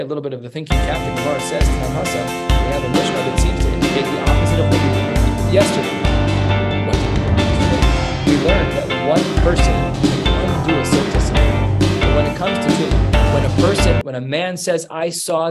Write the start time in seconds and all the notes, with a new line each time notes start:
0.71 F3 C4 F4 A4, kick, closed hi-hat
0.93 C4 F4 A4, closed hi-hat
1.17 F3 C4 F4 A4, closed hi-hat
1.39 C4 F4 A4, closed hi-hat
1.61 kick, closed hi-hat
1.83 closed hi-hat
2.05 F3 C4 F4 A4, closed hi-hat
2.27 C4 F4 A4, closed hi-hat
2.49 F3 C4 F4 A4, kick, closed hi-hat
2.72 C4 F4 A4, closed hi-hat
2.94 F3 C4 F4 A4, snare, closed hi-hat
3.16 C4 F4 A4, closed hi-hat
3.38 kick, closed hi-hat
3.60 kick, closed hi-hat
3.82 F3 C4 F4 A4, snare, closed hi-hat
4.05 C4 F4 A4, closed hi-hat
4.27 G1 G2 D3 G3 A#3 D4 A4, kick, closed hi-hat
4.49 G3 A#3 D4 A4, closed hi-hat
4.72 G2 D3 G3 A#3 D4 A4, snare, closed hi-hat
4.93 G3 A#3 D4 A4, closed hi-hat
5.16 G1, kick, closed hi-hat
5.38 G1, closed hi-hat
5.60 G3 A#3 D4 A4, snare, closed hi-hat
5.82 G3 A#3 D4 A4, closed hi-hat
6.04 G1 G2 D3 G3 A#3 D4 A4, kick, snare
6.27 G3 A#3 D4 A4, snare
6.49 G2 D3 G3 A#3 D4 A4, mid tom
6.71 G3 A#3 D4 A4, mid tom
6.93 G1, kick, snare
7.05 G1, kick
7.16 G1, kick
7.28 mid tom
7.37 G3 A#3 D4 A4, snare
7.50 floor tom
7.60 G3 A#3 D4 A4, snare
7.72 snare
7.82 F1 F3 C4 F4 A4, kick, crash
7.93 snare
8.27 snare, open hi-hat
8.49 F1 F3 C4 F4 A4, kick
8.71 open hi-hat
8.90 F3 C4 F4 A4
9.16 snare, open hi-hat
9.37 F1, kick
9.58 F1 F3 C4 F4 A4, kick, open hi-hat
9.93 snare
10.03 snare, open hi-hat
10.26 F1 F3 C4 F4 A4, kick
10.47 F1, open hi-hat
10.69 F3 C4 F4 A4
10.92 snare, open hi-hat
11.15 F1, kick
11.35 G1 G3 A#3 D4 A4, kick, open hi-hat
11.81 snare, open hi-hat
12.01 G1 G3 A#3 D4 A4, kick
12.25 open hi-hat
12.47 G3 A#3 D4 A4
12.69 snare, open hi-hat
12.91 G1, kick
13.13 G1 G3 A#3 D4 A4, kick, open hi-hat
13.25 snare
13.48 snare
13.58 snare, open hi-hat
13.78 G1 G3 A#3 D4 A4, kick